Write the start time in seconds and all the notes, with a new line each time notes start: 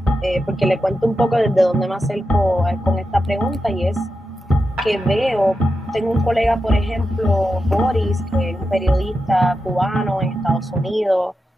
0.07 taiko, taiko mid, taiko high, high woodblock
0.36 taiko mid
0.48 taiko mid, taiko high
0.62 taiko mid, taiko high, high woodblock
0.91 taiko mid
1.05 taiko mid, taiko high
1.18 taiko mid, taiko high, high woodblock
1.33 taiko mid
1.47 taiko mid, taiko high
1.60 taiko high
1.74 taiko mid, taiko high, high woodblock
2.02 taiko mid
2.17 taiko high
2.30 taiko, taiko low-mid, taiko high, high woodblock
2.58 taiko low-mid
2.71 taiko high
2.86 taiko low-mid, taiko high, high woodblock
3.14 taiko low-mid
3.27 taiko low-mid, taiko high
3.41 taiko low-mid, taiko high, high woodblock
3.54 taiko low-mid
3.68 taiko low-mid, taiko high
3.81 taiko low-mid, taiko high
3.96 taiko high, high woodblock
4.50 taiko, taiko low-mid, taiko mid, taiko high, high woodblock
4.79 taiko rim
4.92 taiko high
5.06 taiko low-mid, taiko mid, taiko high, high woodblock
5.47 taiko high
5.60 taiko low-mid, taiko mid, taiko high, high woodblock
5.88 taiko high, high woodblock
6.01 taiko high
6.14 taiko low-mid, taiko mid, taiko high, high woodblock
6.43 taiko
6.55 taiko high
6.69 taiko, taiko low-mid, taiko high, high woodblock
6.98 taiko low-mid
7.11 taiko low-mid, taiko high
7.24 taiko low-mid, taiko high, high woodblock
7.53 taiko low-mid
7.65 taiko low-mid, taiko high
7.78 taiko low-mid, taiko high, high woodblock
7.94 taiko low-mid
8.05 taiko low-mid, taiko high
8.19 taiko high
8.32 taiko low-mid, taiko high, high woodblock
8.62 taiko low-mid
8.73 taiko high
8.87 taiko, taiko mid, taiko high, high woodblock
9.15 taiko mid
9.28 taiko mid, taiko high
9.41 taiko mid, taiko high, high woodblock
9.69 taiko mid
9.81 taiko mid, taiko high
9.95 taiko mid, taiko high, high woodblock
10.08 taiko mid
10.22 taiko mid, taiko high
10.36 taiko high
10.49 taiko mid, taiko high, high woodblock
10.76 taiko mid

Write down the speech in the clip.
Eh, porque le cuento un poco desde dónde me acerco eh, con esta pregunta y es que veo, tengo un colega, por ejemplo, Boris, que es un periodista cubano en Estados Unidos,